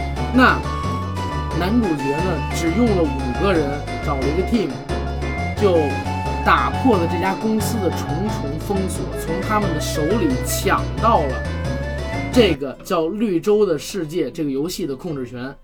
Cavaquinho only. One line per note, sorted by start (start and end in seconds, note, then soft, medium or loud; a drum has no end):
0.00 0.15 G#4 soft
0.00 0.14 C#5 soft
0.00 0.14 F5 soft
0.16 0.32 D4 medium
0.16 0.32 A4 medium
0.16 0.33 B4 medium
0.16 0.33 D5 medium
0.34 0.48 A4 soft
0.34 0.48 B4 soft
0.34 0.49 D5 medium
0.49 muted cavaquinho stroke soft
0.65 0.99 A4 medium
0.65 0.99 B4 medium
0.65 0.98 D5 medium
1.01 1.16 A4 soft
1.01 1.17 B4 soft
1.01 1.17 D5 soft
1.16 1.32 D4 soft
1.16 1.32 A4 soft
1.16 1.32 B4 medium
1.16 1.30 D5 medium
1.31 1.50 A4 medium
1.31 1.49 B4 medium
1.31 1.48 D5 medium
1.51 1.67 D4 medium
1.51 1.67 A4 medium
1.51 1.68 B4 medium
1.51 1.68 D5 medium
1.69 1.83 A4 soft
1.69 1.84 B4 soft
1.69 1.84 D5 soft
1.84 muted cavaquinho stroke soft
2.19 2.34 D4 medium
2.19 2.35 A4 medium
2.19 2.35 B4 medium
2.19 2.35 D5 medium
2.37 2.51 A4 soft
2.37 2.52 B4 medium
2.37 2.52 D5 medium
2.52 2.68 D4 medium
2.52 2.67 A4 medium
2.52 2.67 B4 medium
2.52 2.66 D5 medium
2.67 2.85 A4 soft
2.67 2.84 B4 soft
2.67 2.84 D5 soft
2.86 3.02 F4 medium
2.86 3.02 B4 medium
2.86 3.02 C#5 medium
2.86 3.03 F5 medium
3.04 3.17 B4 soft
3.04 3.18 C#5 soft
3.04 3.18 F5 soft
3.19 muted cavaquinho stroke soft
3.35 3.69 B4 medium
3.35 3.69 C#5 medium
3.35 3.68 F5 medium
3.72 3.86 B4 soft
3.72 3.86 C#5 soft
3.72 3.87 F5 medium
3.86 4.02 F4 medium
3.86 4.03 B4 medium
3.86 4.01 C#5 medium
3.86 4.00 F5 medium
4.02 4.20 B4 medium
4.02 4.19 C#5 medium
4.02 4.19 F5 medium
4.21 4.37 F4 medium
4.21 4.37 B4 medium
4.21 4.38 C#5 medium
4.21 4.38 F5 medium
4.39 4.53 B4 soft
4.39 4.54 C#5 soft
4.39 4.54 F5 soft
4.55 muted cavaquinho stroke soft
4.89 5.04 F4 medium
4.89 5.05 B4 medium
4.89 5.05 C#5 medium
4.89 5.05 F5 medium
5.06 5.21 B4 soft
5.06 5.22 C#5 soft
5.06 5.22 F5 medium
5.22 5.38 F4 medium
5.22 5.38 B4 medium
5.22 5.37 C#5 medium
5.22 5.36 F5 medium
5.37 5.55 B4 soft
5.37 5.54 C#5 soft
5.37 5.54 F5 soft
5.56 5.72 A4 medium
5.56 5.72 C#5 medium
5.56 5.73 F#5 medium
5.56 5.73 G#5 medium
5.74 5.88 C#5 soft
5.74 5.88 F#5 soft
5.74 5.88 G#5 soft
5.88 muted cavaquinho stroke soft
6.05 6.39 C#5 medium
6.05 6.39 F#5 medium
6.41 6.55 C#5 soft
6.41 6.55 F#5 soft
6.41 6.56 G#5 soft
6.55 6.72 A4 medium
6.55 6.72 C#5 medium
6.55 6.71 F#5 medium
6.55 6.69 G#5 medium
6.71 6.89 C#5 medium
6.71 6.89 F#5 medium
6.71 6.88 G#5 medium
6.90 7.06 A4 medium
6.90 7.07 C#5 medium
6.90 7.07 F#5 medium
6.90 7.07 G#5 medium
7.08 7.22 C#5 soft
7.08 7.22 F#5 soft
7.08 7.23 G#5 soft
7.23 muted cavaquinho stroke soft
7.58 7.74 A4 medium
7.58 7.74 C#5 medium
7.58 7.75 F#5 medium
7.58 7.74 G#5 medium
7.75 7.90 C#5 soft
7.75 7.90 F#5 soft
7.75 7.91 G#5 soft
7.90 8.07 A4 medium
7.90 8.07 C#5 medium
7.90 8.06 F#5 medium
7.90 8.04 G#5 medium
8.06 8.24 C#5 soft
8.06 8.24 F#5 soft
8.06 8.23 G#5 soft
8.24 8.41 G#4 medium
8.24 8.42 C#5 medium
8.24 8.42 E5 medium
8.24 8.42 A5 medium
8.43 8.58 C#5 soft
8.43 8.58 E5 soft
8.43 8.58 A5 soft
8.59 muted cavaquinho stroke soft
8.74 9.09 C#5 medium
8.74 9.09 E5 medium
8.74 9.08 A5 medium
9.11 9.26 C#5 soft
9.11 9.26 E5 soft
9.11 9.27 A5 soft
9.26 9.42 G#4 soft
9.26 9.42 C#5 medium
9.26 9.41 E5 medium
9.26 9.40 A5 medium
9.41 9.60 C#5 medium
9.41 9.59 E5 medium
9.41 9.59 A5 medium
9.61 9.77 D4 medium
9.61 9.77 A4 medium
9.61 9.78 B4 medium
9.61 9.78 E5 medium
9.79 9.93 A4 soft
9.79 9.94 B4 soft
9.79 9.94 E5 soft
9.94 muted cavaquinho stroke soft
10.09 10.44 A4 medium
10.09 10.44 B4 medium
10.09 10.43 E5 medium
10.47 10.61 A4 soft
10.47 10.62 B4 soft
10.47 10.62 E5 medium
10.62 10.78 D4 soft
10.62 10.78 A4 soft
10.62 10.77 B4 medium
10.62 10.76 E5 medium
10.77 10.95 A4 medium
10.77 10.95 B4 medium
10.77 10.94 E5 medium
10.97 11.12 A4 medium
10.97 11.13 B4 medium
10.97 11.13 C#5 medium
10.97 11.13 A5 medium
11.14 11.30 B4 soft
11.14 11.29 C#5 soft
11.14 11.30 A5 soft
11.30 muted cavaquinho stroke soft
11.45 11.79 B4 medium
11.45 11.80 C#5 medium
11.45 11.79 A5 medium
11.82 11.97 B4 soft
11.82 11.97 C#5 soft
11.82 11.97 A5 medium
11.97 12.13 A4 medium
11.97 12.12 B4 medium
11.97 12.13 C#5 medium
11.97 12.11 A5 medium
12.12 12.30 B4 medium
12.12 12.30 C#5 medium
12.12 12.29 A5 medium
12.32 12.48 D4 medium
12.32 12.48 A4 medium
12.32 12.48 C#5 medium
12.32 12.48 F#5 medium
12.50 12.54 C#5 soft
12.50 12.54 F#5 soft